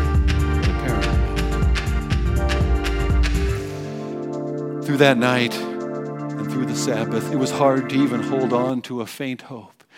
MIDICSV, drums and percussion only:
0, 0, Header, 1, 2, 480
1, 0, Start_track
1, 0, Key_signature, -1, "minor"
1, 0, Tempo, 491803
1, 1583, Time_signature, 4, 2, 24, 8
1, 8488, End_track
2, 0, Start_track
2, 0, Title_t, "Drums"
2, 42, Note_on_c, 9, 64, 85
2, 43, Note_on_c, 9, 69, 35
2, 140, Note_off_c, 9, 64, 0
2, 140, Note_off_c, 9, 69, 0
2, 140, Note_on_c, 9, 62, 38
2, 142, Note_on_c, 9, 36, 109
2, 144, Note_on_c, 9, 69, 51
2, 237, Note_off_c, 9, 62, 0
2, 239, Note_off_c, 9, 36, 0
2, 241, Note_off_c, 9, 69, 0
2, 275, Note_on_c, 9, 63, 96
2, 283, Note_on_c, 9, 39, 92
2, 283, Note_on_c, 9, 45, 99
2, 284, Note_on_c, 9, 69, 36
2, 372, Note_off_c, 9, 63, 0
2, 376, Note_on_c, 9, 63, 59
2, 380, Note_off_c, 9, 39, 0
2, 380, Note_off_c, 9, 45, 0
2, 381, Note_off_c, 9, 69, 0
2, 384, Note_on_c, 9, 69, 86
2, 388, Note_on_c, 9, 64, 107
2, 390, Note_on_c, 9, 62, 58
2, 474, Note_off_c, 9, 63, 0
2, 482, Note_off_c, 9, 69, 0
2, 485, Note_off_c, 9, 64, 0
2, 488, Note_off_c, 9, 62, 0
2, 523, Note_on_c, 9, 69, 39
2, 621, Note_off_c, 9, 69, 0
2, 622, Note_on_c, 9, 36, 113
2, 623, Note_on_c, 9, 39, 79
2, 624, Note_on_c, 9, 69, 52
2, 720, Note_off_c, 9, 36, 0
2, 721, Note_off_c, 9, 39, 0
2, 722, Note_off_c, 9, 69, 0
2, 864, Note_on_c, 9, 69, 90
2, 866, Note_on_c, 9, 64, 106
2, 961, Note_off_c, 9, 69, 0
2, 963, Note_off_c, 9, 64, 0
2, 1003, Note_on_c, 9, 39, 86
2, 1004, Note_on_c, 9, 69, 35
2, 1005, Note_on_c, 9, 62, 57
2, 1100, Note_off_c, 9, 39, 0
2, 1101, Note_off_c, 9, 69, 0
2, 1102, Note_off_c, 9, 62, 0
2, 1102, Note_on_c, 9, 36, 107
2, 1104, Note_on_c, 9, 45, 100
2, 1105, Note_on_c, 9, 69, 47
2, 1200, Note_off_c, 9, 36, 0
2, 1202, Note_off_c, 9, 45, 0
2, 1203, Note_off_c, 9, 69, 0
2, 1246, Note_on_c, 9, 62, 36
2, 1336, Note_on_c, 9, 63, 86
2, 1342, Note_on_c, 9, 64, 93
2, 1343, Note_off_c, 9, 62, 0
2, 1343, Note_on_c, 9, 39, 74
2, 1344, Note_on_c, 9, 69, 82
2, 1434, Note_off_c, 9, 63, 0
2, 1440, Note_off_c, 9, 64, 0
2, 1441, Note_off_c, 9, 39, 0
2, 1442, Note_off_c, 9, 69, 0
2, 1482, Note_on_c, 9, 69, 37
2, 1483, Note_on_c, 9, 62, 52
2, 1579, Note_off_c, 9, 69, 0
2, 1581, Note_off_c, 9, 62, 0
2, 1583, Note_on_c, 9, 36, 112
2, 1584, Note_on_c, 9, 69, 48
2, 1593, Note_on_c, 9, 63, 58
2, 1680, Note_off_c, 9, 36, 0
2, 1682, Note_off_c, 9, 69, 0
2, 1690, Note_off_c, 9, 63, 0
2, 1722, Note_on_c, 9, 39, 94
2, 1723, Note_on_c, 9, 69, 35
2, 1819, Note_on_c, 9, 62, 53
2, 1820, Note_off_c, 9, 39, 0
2, 1821, Note_off_c, 9, 69, 0
2, 1823, Note_on_c, 9, 36, 61
2, 1823, Note_on_c, 9, 69, 86
2, 1917, Note_off_c, 9, 62, 0
2, 1920, Note_off_c, 9, 69, 0
2, 1921, Note_off_c, 9, 36, 0
2, 1963, Note_on_c, 9, 69, 36
2, 2061, Note_off_c, 9, 69, 0
2, 2063, Note_on_c, 9, 36, 110
2, 2063, Note_on_c, 9, 39, 77
2, 2064, Note_on_c, 9, 69, 47
2, 2066, Note_on_c, 9, 62, 39
2, 2161, Note_off_c, 9, 36, 0
2, 2161, Note_off_c, 9, 39, 0
2, 2162, Note_off_c, 9, 69, 0
2, 2164, Note_off_c, 9, 62, 0
2, 2202, Note_on_c, 9, 45, 93
2, 2203, Note_on_c, 9, 69, 35
2, 2208, Note_on_c, 9, 63, 94
2, 2300, Note_off_c, 9, 45, 0
2, 2301, Note_off_c, 9, 69, 0
2, 2303, Note_on_c, 9, 62, 50
2, 2303, Note_on_c, 9, 64, 116
2, 2304, Note_off_c, 9, 63, 0
2, 2304, Note_on_c, 9, 63, 62
2, 2304, Note_on_c, 9, 69, 83
2, 2400, Note_off_c, 9, 64, 0
2, 2401, Note_off_c, 9, 62, 0
2, 2402, Note_off_c, 9, 63, 0
2, 2402, Note_off_c, 9, 69, 0
2, 2443, Note_on_c, 9, 39, 97
2, 2444, Note_on_c, 9, 69, 38
2, 2540, Note_off_c, 9, 39, 0
2, 2541, Note_off_c, 9, 69, 0
2, 2542, Note_on_c, 9, 62, 42
2, 2543, Note_on_c, 9, 36, 120
2, 2545, Note_on_c, 9, 69, 54
2, 2640, Note_off_c, 9, 62, 0
2, 2641, Note_off_c, 9, 36, 0
2, 2643, Note_off_c, 9, 69, 0
2, 2684, Note_on_c, 9, 69, 34
2, 2782, Note_off_c, 9, 69, 0
2, 2785, Note_on_c, 9, 39, 83
2, 2786, Note_on_c, 9, 69, 92
2, 2883, Note_off_c, 9, 39, 0
2, 2883, Note_off_c, 9, 69, 0
2, 2922, Note_on_c, 9, 62, 51
2, 2925, Note_on_c, 9, 69, 34
2, 2928, Note_on_c, 9, 64, 110
2, 3020, Note_off_c, 9, 62, 0
2, 3023, Note_off_c, 9, 69, 0
2, 3023, Note_on_c, 9, 36, 114
2, 3026, Note_off_c, 9, 64, 0
2, 3027, Note_on_c, 9, 69, 50
2, 3121, Note_off_c, 9, 36, 0
2, 3124, Note_off_c, 9, 69, 0
2, 3163, Note_on_c, 9, 62, 35
2, 3166, Note_on_c, 9, 39, 97
2, 3167, Note_on_c, 9, 69, 38
2, 3260, Note_off_c, 9, 62, 0
2, 3263, Note_off_c, 9, 39, 0
2, 3264, Note_off_c, 9, 69, 0
2, 3266, Note_on_c, 9, 63, 90
2, 3266, Note_on_c, 9, 64, 96
2, 3266, Note_on_c, 9, 69, 85
2, 3364, Note_off_c, 9, 63, 0
2, 3364, Note_off_c, 9, 64, 0
2, 3364, Note_off_c, 9, 69, 0
2, 3398, Note_on_c, 9, 62, 49
2, 3405, Note_on_c, 9, 45, 79
2, 3406, Note_on_c, 9, 69, 41
2, 3495, Note_off_c, 9, 62, 0
2, 3502, Note_off_c, 9, 45, 0
2, 3503, Note_off_c, 9, 69, 0
2, 3507, Note_on_c, 9, 69, 50
2, 3605, Note_off_c, 9, 69, 0
2, 3746, Note_on_c, 9, 69, 83
2, 3844, Note_off_c, 9, 69, 0
2, 3885, Note_on_c, 9, 69, 34
2, 3982, Note_off_c, 9, 69, 0
2, 3985, Note_on_c, 9, 69, 47
2, 4082, Note_off_c, 9, 69, 0
2, 4123, Note_on_c, 9, 69, 36
2, 4221, Note_off_c, 9, 69, 0
2, 4224, Note_on_c, 9, 69, 84
2, 4322, Note_off_c, 9, 69, 0
2, 4362, Note_on_c, 9, 69, 36
2, 4460, Note_off_c, 9, 69, 0
2, 4466, Note_on_c, 9, 69, 51
2, 4564, Note_off_c, 9, 69, 0
2, 4705, Note_on_c, 9, 69, 87
2, 4803, Note_off_c, 9, 69, 0
2, 4845, Note_on_c, 9, 69, 37
2, 4943, Note_off_c, 9, 69, 0
2, 4945, Note_on_c, 9, 69, 46
2, 5043, Note_off_c, 9, 69, 0
2, 5186, Note_on_c, 9, 69, 76
2, 5284, Note_off_c, 9, 69, 0
2, 5324, Note_on_c, 9, 69, 37
2, 5422, Note_off_c, 9, 69, 0
2, 5426, Note_on_c, 9, 69, 53
2, 5523, Note_off_c, 9, 69, 0
2, 5664, Note_on_c, 9, 69, 83
2, 5761, Note_off_c, 9, 69, 0
2, 5803, Note_on_c, 9, 69, 35
2, 5901, Note_off_c, 9, 69, 0
2, 5905, Note_on_c, 9, 69, 51
2, 6002, Note_off_c, 9, 69, 0
2, 6043, Note_on_c, 9, 69, 37
2, 6141, Note_off_c, 9, 69, 0
2, 6143, Note_on_c, 9, 69, 83
2, 6241, Note_off_c, 9, 69, 0
2, 6281, Note_on_c, 9, 69, 39
2, 6379, Note_off_c, 9, 69, 0
2, 6383, Note_on_c, 9, 69, 53
2, 6480, Note_off_c, 9, 69, 0
2, 6622, Note_on_c, 9, 69, 90
2, 6720, Note_off_c, 9, 69, 0
2, 6762, Note_on_c, 9, 69, 37
2, 6859, Note_off_c, 9, 69, 0
2, 6863, Note_on_c, 9, 69, 50
2, 6961, Note_off_c, 9, 69, 0
2, 7102, Note_on_c, 9, 69, 86
2, 7200, Note_off_c, 9, 69, 0
2, 7240, Note_on_c, 9, 69, 40
2, 7337, Note_off_c, 9, 69, 0
2, 7341, Note_on_c, 9, 69, 51
2, 7439, Note_off_c, 9, 69, 0
2, 7581, Note_on_c, 9, 69, 91
2, 7679, Note_off_c, 9, 69, 0
2, 7722, Note_on_c, 9, 69, 37
2, 7819, Note_off_c, 9, 69, 0
2, 7823, Note_on_c, 9, 69, 52
2, 7920, Note_off_c, 9, 69, 0
2, 7961, Note_on_c, 9, 69, 37
2, 8058, Note_off_c, 9, 69, 0
2, 8063, Note_on_c, 9, 69, 89
2, 8160, Note_off_c, 9, 69, 0
2, 8202, Note_on_c, 9, 69, 40
2, 8299, Note_off_c, 9, 69, 0
2, 8304, Note_on_c, 9, 69, 52
2, 8401, Note_off_c, 9, 69, 0
2, 8488, End_track
0, 0, End_of_file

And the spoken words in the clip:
but apparently not. Through that night and through the Sabbath, it was hard to even hold on to a faint hope